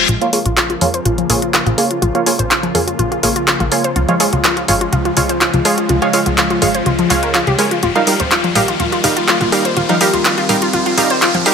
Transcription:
0.09 A#1 C#3 F3 A#3 F4, closed hi-hat, riser
0.21 A#3 F4 C#5 F5, closed hi-hat
0.33 A#3 F4 G#4 C#5 F5, open hi-hat
0.46 A#1 F4, closed hi-hat
0.57 F4, clap, closed hi-hat
0.70 F4, closed hi-hat
0.81 F2 A#3 F4 G#4 C#5 F5, open hi-hat
0.94 C5, closed hi-hat
1.05 A#1 F4, closed hi-hat
1.18 F3, closed hi-hat
1.30 A#1 A#3 F4 G#4 C#5 F5, open hi-hat
1.42 F4, closed hi-hat
1.54 F4, clap, closed hi-hat
1.67 A#1 F4, closed hi-hat
1.78 A#3 F4 G#4 C#5 F5, open hi-hat
1.91 F4, closed hi-hat
2.02 A#1 F4, closed hi-hat
2.15 A#3 F4 C#5 F5, closed hi-hat
2.26 A#3 F4 G#4 C#5 F5, open hi-hat
2.39 A#1 C5, closed hi-hat
2.50 F4, clap, closed hi-hat
2.63 F3, closed hi-hat
2.75 F2 A#3 F4 G#4 C#5 F5, open hi-hat
2.87 F4, closed hi-hat
2.99 A#1 F4, closed hi-hat
3.12 F4, closed hi-hat
3.23 A#1 A#3 F4 G#4 C#5 F5, open hi-hat
3.36 F4, closed hi-hat
3.47 F4, clap, closed hi-hat
3.60 A#1 F4, closed hi-hat
3.72 A#3 F4 G#4 C#5 F5, open hi-hat
3.84 C5, closed hi-hat
3.96 C#2 F3 G#3 F4, closed hi-hat
4.09 F3 G#3 F4 C#5 F5, closed hi-hat
4.20 G#3 F4 G#4 C#5 F5, open hi-hat
4.33 C#2 F4, closed hi-hat
4.44 F4, clap, closed hi-hat
4.57 F4, closed hi-hat
4.68 G#1 G#3 F4 G#4 C#5 F5, open hi-hat
4.81 F4, closed hi-hat
4.93 C#2 F4, closed hi-hat
5.05 F4, closed hi-hat
5.17 C#2 G#3 F4 G#4 C#5 F5, open hi-hat
5.29 C5, closed hi-hat
5.41 F4, clap, closed hi-hat
5.54 C#2 F3, closed hi-hat
5.65 G#3 F4 G#4 C#5 F5, open hi-hat
5.78 F4, closed hi-hat
5.89 C#2 F4, closed hi-hat
6.02 G#3 F4 C#5 F5, closed hi-hat
6.13 G#3 F4 G#4 C#5 F5, open hi-hat
6.26 C#2 F4, closed hi-hat
6.38 F4, clap, closed hi-hat
6.50 F4, closed hi-hat
6.62 G#1 G#3 F4 G#4 C#5 F5, open hi-hat
6.75 C5, closed hi-hat
6.86 C#2 F4, closed hi-hat
6.99 F3, closed hi-hat
7.10 C#2 G#3 F4 C#5 F5, clap, open hi-hat
7.23 A#4, closed hi-hat
7.34 F4, clap, closed hi-hat
7.47 C#2 G4, closed hi-hat
7.59 G#3 F4 A#4 C#5 G#5, open hi-hat
7.71 F4, closed hi-hat
7.83 D#1 D#3 G3 A#3 F4, closed hi-hat
7.96 G3 D#4 F4 A#4 F5, closed hi-hat
8.07 G3 D#4 G4 A#4 F5, open hi-hat
8.20 D#1 C5, closed hi-hat
8.31 F4, clap, closed hi-hat
8.44 F3, closed hi-hat
8.55 A#1 G3 D#4 G4 A#4 F5, open hi-hat
8.68 F4, closed hi-hat
8.80 D#1 F4, closed hi-hat
8.92 F4, closed hi-hat
9.04 D#1 G3 D#4 G4 A#4 F5, open hi-hat
9.17 F4, closed hi-hat
9.28 F4, clap, closed hi-hat
9.41 D#1 F4, closed hi-hat
9.52 G3 D#4 G4 A#4 F5, open hi-hat
9.65 C5, closed hi-hat
9.77 D#1 C4 F4, closed hi-hat
9.89 F3 G3 D#4 A#4 F5, closed hi-hat
10.01 G3 D#4 G4 A#4 F5, open hi-hat
10.13 D#1 F4, closed hi-hat
10.25 F4, clap, closed hi-hat
10.38 F4, closed hi-hat
10.49 A#1 G3 D#4 G4 A#4 F5, open hi-hat
10.62 F4, closed hi-hat
10.73 D#1 F4, closed hi-hat
10.86 F4, closed hi-hat
10.98 D#1 G3 D#4 G4 A#4 F5, open hi-hat
11.10 C5, closed hi-hat
11.22 F4, clap, closed hi-hat
11.34 D#1 F3, closed hi-hat
11.46 G3 D#4 G4 A#4 F5, open hi-hat

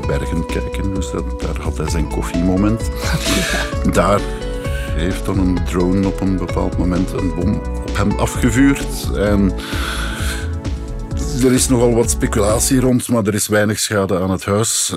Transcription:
0.03 B1 B3 D4 F#4 B4, kick, closed hi-hat
0.15 closed hi-hat
0.26 B1, closed hi-hat
0.38 closed hi-hat
0.49 B1 B4, snare, closed hi-hat
0.61 closed hi-hat
0.72 B1, closed hi-hat
0.84 closed hi-hat
0.96 B1, kick, closed hi-hat
1.07 closed hi-hat
1.18 B1, closed hi-hat
1.30 closed hi-hat
1.42 B1, snare, closed hi-hat
1.53 closed hi-hat
1.65 B1, kick, open hi-hat
1.76 closed hi-hat
1.88 A1 A2 C#3 E3 A3 C#4 E4 A4, kick, closed hi-hat
2.00 closed hi-hat
2.05 B4
2.11 A1 A4, closed hi-hat
2.23 closed hi-hat
2.34 A1 E5, snare, closed hi-hat
2.46 closed hi-hat
2.57 A1 C#5, closed hi-hat
2.69 closed hi-hat
2.80 A1 B4, kick, closed hi-hat
2.92 closed hi-hat
3.03 A1 C#5, kick, closed hi-hat
3.15 closed hi-hat
3.26 A1 E5, snare, closed hi-hat
3.38 closed hi-hat
3.49 A1 D5, open hi-hat
3.61 closed hi-hat
3.72 F#1 C#3 F#3 A3 C#4 F#4 A4 C#5, kick, closed hi-hat
3.84 closed hi-hat
3.95 F#1 C#5, closed hi-hat
4.07 closed hi-hat
4.18 F#1 A4, snare, closed hi-hat
4.30 closed hi-hat
4.41 F#1 B4, closed hi-hat
4.54 closed hi-hat
4.64 F#1 C#5, kick, closed hi-hat
4.77 closed hi-hat
4.88 F#1, kick, closed hi-hat
4.99 closed hi-hat
5.11 F#1, snare, closed hi-hat
5.23 closed hi-hat
5.34 E1 B2 E3 G#3 B3 E4 G#4 B4, kick, open hi-hat
5.45 closed hi-hat
5.57 G#4, kick, closed hi-hat
5.69 closed hi-hat
5.80 E1 B4, closed hi-hat
5.92 closed hi-hat
6.03 E1, snare, closed hi-hat
6.15 closed hi-hat
6.26 E1, closed hi-hat
6.38 closed hi-hat
6.49 E1 C#5, kick, closed hi-hat
6.61 closed hi-hat
6.72 E1, kick, closed hi-hat
6.84 closed hi-hat
6.95 E1, snare, closed hi-hat
7.07 closed hi-hat
7.19 E1 B4, open hi-hat
7.30 closed hi-hat
7.42 B1 D3 F#3 B3 D4 F#4 B4, kick, closed hi-hat
7.54 closed hi-hat
7.65 B1, closed hi-hat
7.77 closed hi-hat
7.88 B1, snare, closed hi-hat
8.00 closed hi-hat
8.11 B1 A4, closed hi-hat
8.23 closed hi-hat
8.34 F#1 A2 C#3 F#3 A3 C#4 F#4 A4, kick, closed hi-hat
8.46 closed hi-hat
8.57 F#1, closed hi-hat
8.69 closed hi-hat
8.80 F#1, snare, closed hi-hat
8.92 closed hi-hat
9.03 F#1, kick, open hi-hat
9.15 closed hi-hat
9.26 A1 A2 C#3 E3 A3 C#4 E4 A4, kick, closed hi-hat
9.38 closed hi-hat
9.49 closed hi-hat
9.61 closed hi-hat
9.72 A1, kick, snare, closed hi-hat
9.84 closed hi-hat
9.95 A1, open hi-hat
10.07 closed hi-hat
10.19 A1, kick, closed hi-hat
10.30 closed hi-hat
10.42 E2, closed hi-hat
10.53 closed hi-hat
10.65 A1, kick, snare, closed hi-hat
10.77 closed hi-hat
10.88 E1, closed hi-hat
10.99 closed hi-hat
11.11 F#1 F#3 A3 C#4 F#4 A4, kick, closed hi-hat
11.23 closed hi-hat
11.34 closed hi-hat
11.46 closed hi-hat
11.57 F#1, kick, snare, closed hi-hat
11.69 closed hi-hat
11.80 F#1, open hi-hat
11.92 closed hi-hat
12.03 F#1, kick, closed hi-hat
12.15 closed hi-hat
12.26 C#2, closed hi-hat
12.38 closed hi-hat
12.49 F#1, kick, snare, closed hi-hat
12.61 closed hi-hat
12.72 E1 B2 E3 G#3 B3 E4 G#4 B4, closed hi-hat
12.84 closed hi-hat

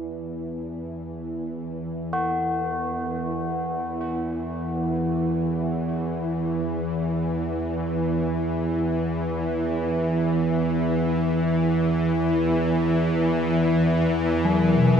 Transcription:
Already playing: E2 E3 D4 E4
2.13 F#4
14.44 B2 F#3

